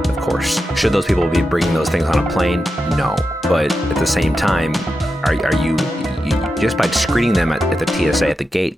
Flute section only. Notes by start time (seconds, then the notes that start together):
Already playing: B4 D#5 D#6
2.14 C5 E5 E6
3.96 B4 D#5 D#6
6.31 C5 E5 E6
8.13 B4 D#5 D#6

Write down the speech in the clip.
Of course. Should those people be bringing those things on a plane? No. But at the same time, are are you, you just by screening them at, at, the TSA at the gate?